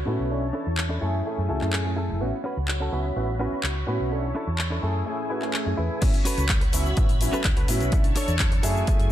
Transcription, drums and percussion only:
0.77 clap
1.61 clap
1.73 clap
2.68 clap
3.63 clap
4.58 clap
5.42 clap
5.54 clap
6.02 kick, closed hi-hat, crash, shaker
6.14 closed hi-hat
6.25 open hi-hat, shaker
6.38 closed hi-hat, shaker
6.49 kick, clap, closed hi-hat, shaker
6.61 closed hi-hat
6.73 open hi-hat, shaker
6.86 shaker
6.97 kick, closed hi-hat, shaker
7.09 closed hi-hat
7.21 open hi-hat, shaker
7.33 shaker
7.44 kick, clap, closed hi-hat, shaker
7.57 closed hi-hat
7.68 open hi-hat, shaker
7.80 closed hi-hat, shaker
7.92 kick, closed hi-hat, shaker
8.04 closed hi-hat
8.16 open hi-hat, shaker
8.28 closed hi-hat, shaker
8.39 kick, clap, closed hi-hat, shaker
8.52 closed hi-hat
8.63 open hi-hat, shaker
8.76 shaker
8.87 kick, closed hi-hat, shaker
9.00 closed hi-hat

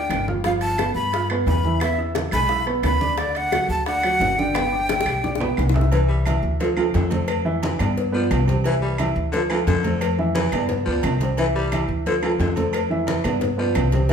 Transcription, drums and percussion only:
0.10 high bongo, low bongo, high conga, high timbale, low timbale, claves
0.28 high conga
0.44 high bongo, high conga, high timbale
0.61 high conga, high timbale
0.78 high bongo, high conga, high timbale, low timbale, claves
0.96 high bongo, high conga
1.13 high bongo, high conga, high timbale
1.30 high bongo, high conga, high timbale, claves
1.47 high bongo, low bongo, high conga, low timbale
1.65 high conga
1.80 high bongo, high timbale, claves
1.99 high conga
2.15 high bongo, high conga, high timbale, low timbale
2.31 high bongo, high conga, low conga, high timbale, claves
2.49 high bongo, high conga
2.66 high bongo, high conga, high timbale
2.83 high bongo, low bongo, high conga, high timbale, low timbale, claves
3.01 high conga
3.18 high bongo, high conga, high timbale
3.35 high conga, high timbale
3.52 high bongo, high conga, high timbale, low timbale, claves
3.69 high bongo, high conga
3.86 high bongo, high conga, high timbale
4.03 high bongo, high conga, high timbale, claves
4.21 high bongo, low bongo, high conga, low timbale
4.39 high conga
4.55 high bongo, high conga, high timbale, claves
4.89 high bongo, high conga, high timbale, low timbale
5.00 high bongo
5.06 high timbale, claves
5.24 low bongo, low conga
5.35 high bongo
5.40 low conga, high timbale
5.57 low bongo, low timbale, claves
5.69 low bongo
5.74 low conga, low timbale
5.81 low bongo
5.92 cowbell, high conga, low agogo
6.11 high conga
6.26 cowbell, high conga, low timbale, low agogo, claves
6.45 high conga
6.60 cowbell, high conga, low agogo
6.77 high conga, low agogo, claves
6.94 cowbell, high conga, low timbale
7.10 cowbell, high conga, low agogo
7.28 cowbell, high conga, low agogo, claves
7.46 high conga
7.63 cowbell, high conga, low timbale, low agogo
7.79 cowbell, high conga, low conga, low agogo, claves
7.97 cowbell, high conga
8.15 high conga
8.31 cowbell, high conga, low timbale, low agogo, claves
8.48 cowbell, high conga, low agogo
8.64 cowbell, high conga, low agogo
8.82 high conga
8.98 cowbell, high conga, low timbale, low agogo, claves
9.16 high conga
9.33 cowbell, high conga, low agogo
9.50 high conga, low agogo, claves
9.67 cowbell, high conga, low timbale
9.84 cowbell, high conga, low agogo
10.01 cowbell, high conga, low agogo, claves
10.19 high conga
10.35 cowbell, high conga, low timbale, low agogo
10.52 cowbell, high conga, low conga, low agogo, claves
10.69 cowbell, high conga, low conga
10.87 high conga
11.03 cowbell, high conga, low timbale, low agogo, claves
11.20 cowbell, high conga, low agogo
11.37 cowbell, high conga, low agogo
11.56 high conga
11.72 cowbell, high conga, low timbale, low agogo, claves
11.89 high conga
12.06 cowbell, high conga, low agogo
12.23 high conga, low agogo, claves
12.40 cowbell, high conga, low timbale
12.56 cowbell, high conga, low agogo
12.73 cowbell, high conga, low agogo, claves
12.91 high conga
13.07 cowbell, high conga, low timbale, low agogo
13.24 cowbell, high conga, low conga, low agogo, claves
13.41 cowbell, high conga, low conga
13.59 high conga
13.75 cowbell, high conga, low timbale, low agogo, claves
13.92 cowbell, high conga, low agogo
14.09 cowbell, low agogo

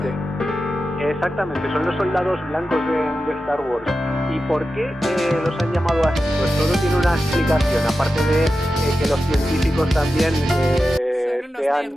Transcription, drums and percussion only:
5.02 snare
5.17 snare
5.31 high tom
5.46 high tom
5.60 mid tom
5.75 mid tom
5.89 floor tom
6.03 floor tom
6.17 kick, crash, tambourine
6.33 open hi-hat
6.47 hi-hat pedal, open hi-hat
6.61 hi-hat pedal, open hi-hat
6.74 snare, hi-hat pedal, open hi-hat, tambourine
6.89 hi-hat pedal, open hi-hat
7.03 kick, hi-hat pedal, open hi-hat, tambourine
7.17 hi-hat pedal, open hi-hat
7.32 hi-hat pedal, open hi-hat, tambourine
7.47 hi-hat pedal
7.61 kick, hi-hat pedal, open hi-hat, tambourine
7.75 open hi-hat
7.89 snare, hi-hat pedal, open hi-hat, tambourine
8.03 hi-hat pedal
8.18 hi-hat pedal, open hi-hat, tambourine
8.33 open hi-hat
8.47 kick, hi-hat pedal, open hi-hat, tambourine
8.62 hi-hat pedal
8.76 hi-hat pedal, open hi-hat
8.90 open hi-hat
9.04 snare, hi-hat pedal, open hi-hat, tambourine
9.20 hi-hat pedal
9.34 kick, hi-hat pedal, open hi-hat, tambourine
9.48 open hi-hat
9.62 kick, hi-hat pedal, open hi-hat, tambourine
9.77 hi-hat pedal
9.91 kick, hi-hat pedal, open hi-hat, tambourine
10.05 open hi-hat
10.19 snare, hi-hat pedal, open hi-hat, tambourine
10.34 hi-hat pedal
10.49 hi-hat pedal, open hi-hat, tambourine
10.63 open hi-hat
10.77 kick, hi-hat pedal, open hi-hat, tambourine
10.92 hi-hat pedal, open hi-hat

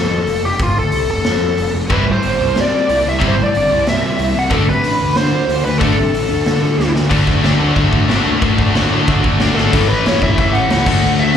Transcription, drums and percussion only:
0.27 open hi-hat
0.59 kick, open hi-hat
0.92 open hi-hat
1.24 snare, open hi-hat
1.57 open hi-hat
1.90 kick, crash
2.22 open hi-hat
2.55 snare, open hi-hat
2.89 open hi-hat
3.21 kick, open hi-hat
3.55 open hi-hat
3.87 snare, open hi-hat
4.19 open hi-hat
4.50 kick, open hi-hat
4.84 open hi-hat
5.15 snare, open hi-hat
5.49 open hi-hat
5.81 kick, open hi-hat
6.14 open hi-hat
6.46 snare, open hi-hat
6.80 snare
6.96 snare
7.11 kick, crash
7.27 kick
7.44 snare, crash
7.76 kick, crash
7.93 kick
8.09 snare, crash
8.42 kick, crash
8.58 kick
8.75 snare, crash
9.08 kick, crash
9.24 kick
9.40 snare, crash
9.58 snare
9.73 kick, crash
9.90 crash
10.06 snare, crash
10.22 kick, crash
10.38 kick, crash
10.55 crash
10.70 snare, crash
10.86 kick, crash
11.02 crash
11.18 crash

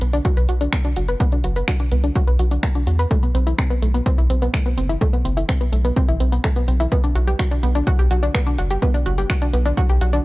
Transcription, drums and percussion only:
0.01 closed hi-hat
0.13 closed hi-hat
0.25 kick, closed hi-hat
0.37 closed hi-hat
0.49 closed hi-hat
0.61 closed hi-hat
0.73 finger snap, kick, closed hi-hat
0.85 closed hi-hat
0.96 closed hi-hat
1.08 closed hi-hat
1.20 kick, closed hi-hat
1.32 closed hi-hat
1.44 closed hi-hat
1.56 closed hi-hat
1.68 finger snap, kick, closed hi-hat
1.80 closed hi-hat
1.91 closed hi-hat
2.04 closed hi-hat
2.15 kick, closed hi-hat
2.28 closed hi-hat
2.39 closed hi-hat
2.51 closed hi-hat
2.63 finger snap, kick, closed hi-hat
2.75 closed hi-hat
2.87 closed hi-hat
2.99 closed hi-hat
3.11 kick, closed hi-hat
3.23 closed hi-hat
3.35 closed hi-hat
3.47 closed hi-hat
3.58 finger snap, kick, closed hi-hat
3.71 closed hi-hat
3.82 closed hi-hat
3.94 closed hi-hat
4.06 kick, closed hi-hat
4.18 closed hi-hat
4.30 closed hi-hat
4.42 closed hi-hat
4.54 finger snap, kick, closed hi-hat
4.66 closed hi-hat
4.78 closed hi-hat
4.90 closed hi-hat
5.01 kick, closed hi-hat
5.13 closed hi-hat
5.25 closed hi-hat
5.37 closed hi-hat
5.49 finger snap, kick, closed hi-hat
5.61 closed hi-hat
5.73 closed hi-hat
5.85 closed hi-hat
5.96 kick, closed hi-hat
6.08 closed hi-hat
6.20 closed hi-hat
6.32 closed hi-hat
6.44 finger snap, kick, closed hi-hat
6.56 closed hi-hat
6.68 closed hi-hat
6.80 closed hi-hat
6.92 kick, closed hi-hat
7.04 closed hi-hat
7.16 closed hi-hat
7.28 closed hi-hat
7.39 finger snap, kick, closed hi-hat
7.51 closed hi-hat
7.63 closed hi-hat
7.75 closed hi-hat
7.87 kick, closed hi-hat
7.99 closed hi-hat
8.11 closed hi-hat
8.23 closed hi-hat
8.35 finger snap, kick, closed hi-hat
8.47 closed hi-hat
8.58 closed hi-hat
8.70 closed hi-hat
8.82 kick, closed hi-hat
8.94 closed hi-hat
9.06 closed hi-hat
9.18 closed hi-hat
9.30 finger snap, kick, closed hi-hat
9.42 closed hi-hat
9.53 closed hi-hat
9.66 closed hi-hat
9.77 kick, closed hi-hat
9.89 closed hi-hat
10.01 closed hi-hat
10.13 closed hi-hat

